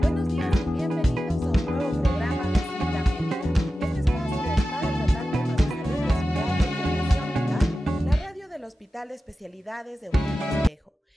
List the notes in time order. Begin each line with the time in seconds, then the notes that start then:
0.02 E2 E3 B3 D4 G#4 B4, kick, closed hi-hat
0.14 muted clean electric guitar stroke
0.26 muted clean electric guitar stroke, closed hi-hat
0.38 F#2 E3 B3 D4 G#4 C#5
0.42 closed hi-hat
0.52 D4 G#4 B4, kick, snare
0.64 E2 E3 B3 D4 G#4, muted clean electric guitar stroke
0.78 E3, muted clean electric guitar stroke, closed hi-hat
0.90 D4 G#4 B4, closed hi-hat
1.03 B2 E3 B3 D4 F#4, muted clean electric guitar stroke, kick, closed hi-hat
1.16 D4 G#4 B4, closed hi-hat
1.30 E2, muted clean electric guitar stroke, closed hi-hat
1.41 E2 E3 B3 D4 G#4, muted clean electric guitar stroke, closed hi-hat
1.54 E3, muted clean electric guitar stroke, kick, snare
1.65 E2 E3 B3 D4 G#4 B4
1.80 D4 G#4 B4, open hi-hat
1.92 D2, muted clean electric guitar stroke, closed hi-hat
2.04 E2 F#3 C#4 D4 F#4 G#4 C#5 F#5, kick, crash
2.18 muted clean electric guitar stroke
2.30 D4 G#4 C#5, closed hi-hat
2.43 F#2 D4 G#4 C#5, closed hi-hat
2.55 kick, snare, clap
2.68 muted clean electric guitar stroke, closed hi-hat
2.79 E2 F#3 C#4 D4 G4 G#4 C#5, closed hi-hat
2.86 G#4
2.93 muted clean electric guitar stroke, closed hi-hat
3.06 muted clean electric guitar stroke, kick, closed hi-hat
3.17 E3, muted clean electric guitar stroke, closed hi-hat
3.31 D4 G#4 C#5, closed hi-hat
3.42 E2 F#3 C#4 D4 B4, muted clean electric guitar stroke, closed hi-hat
3.56 E3, kick, snare, clap
3.68 muted clean electric guitar stroke
3.81 E2 D4 G#4 C#5, open hi-hat
3.94 C#2, muted clean electric guitar stroke, closed hi-hat
4.05 D2 E3 B3 D4 E4 F#4 A4 B4 A5, kick, closed hi-hat
4.19 muted clean electric guitar stroke
4.31 E4 F#4 C#5, closed hi-hat
4.43 E2 E4 F#4 B4, closed hi-hat
4.56 muted clean electric guitar stroke, kick, snare, clap
4.69 muted clean electric guitar stroke
4.81 D2 E3 B3 D4 E4 F#4 C#5, closed hi-hat
4.95 muted clean electric guitar stroke, closed hi-hat
5.08 muted clean electric guitar stroke, kick, closed hi-hat
5.19 E3 B3 D4 F#4, muted clean electric guitar stroke, closed hi-hat
5.33 B2 E4 F#4 B4, closed hi-hat
5.45 muted clean electric guitar stroke, snare, closed hi-hat
5.58 D3 G#3 G#4, muted clean electric guitar stroke, kick, snare, clap
5.67 A3 A4 B4
5.71 B3 E4 F#4 B4
5.84 D2 C#4 E4 F#4 C#5, open hi-hat
5.92 D4 D5
5.97 D2, muted clean electric guitar stroke, closed hi-hat
6.02 E4 E5
6.08 E2 D3 G#3 C#4 D4 F#4 G#4 C#5 F#5, kick, closed hi-hat
6.23 muted clean electric guitar stroke
6.35 D4 G#4 C#5, closed hi-hat
6.47 F#2 D4 G#4 C#5, closed hi-hat
6.60 muted clean electric guitar stroke, kick, snare, clap
6.72 muted clean electric guitar stroke, closed hi-hat
6.84 E2 D3 G#3 C#4 D4 F#4 G#4 C#5, closed hi-hat
6.98 muted clean electric guitar stroke, closed hi-hat
7.10 muted clean electric guitar stroke, kick, closed hi-hat
7.22 muted clean electric guitar stroke, closed hi-hat
7.35 B2 D4 G#4 C#5, closed hi-hat
7.47 D3 G#3 C#4 F#4, muted clean electric guitar stroke, snare, closed hi-hat
7.61 E3, kick, snare, clap
7.74 muted clean electric guitar stroke
7.86 E2 D4 G#4 C#5, open hi-hat
8.00 E2, muted clean electric guitar stroke, closed hi-hat
8.12 kick, crash
10.12 D2 D3 F#3 G#3 C#4 E4 F#4 G#4 C#5 E5 G#5, kick, crash
10.27 muted clean electric guitar stroke, closed hi-hat
10.40 F#4 G#4 D5, closed hi-hat
10.50 D2 D3 F#3 G#3 C#4 E4 F#4 G#4 D5, closed hi-hat